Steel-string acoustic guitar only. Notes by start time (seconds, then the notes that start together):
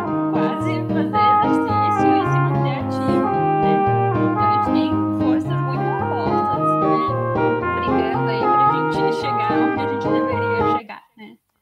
0.07 D#3
0.35 G3 A#3 D#4
0.60 A#2
0.89 G3 A#3 D#4
1.15 G#2
1.43 G#3 C4 D#4
1.69 G#2
1.99 G#3 C4 D#4
2.26 C#3
2.54 G#3 C#4 F4
2.80 G#2
3.08 G#3 C#4 F4
3.34 D#3
3.62 G3 A#3 D#4
3.86 A#2
4.14 G3 A#3 D#4
4.39 G#2
4.66 G#3 C4 D#4
4.92 G#2
5.20 G#3 C4 D#4
5.45 C#3
5.75 G#3 C#4 F4
5.99 G#2
6.26 G#3 C#4 F4
6.53 D#3
6.81 A#3 D#4 G4
7.08 A#2
7.35 A#3 D#4 G4
7.61 F2
7.87 C4 F4 G#4
8.14 C3
8.41 C4 F4 G#4
8.67 D#3
8.94 A#3 D#4 G4
9.22 A#2
9.50 A#3 D#4 G4
9.76 G#2
10.04 A#3 D#4 G#4
10.31 G#2
10.59 A#3 D#4 G#4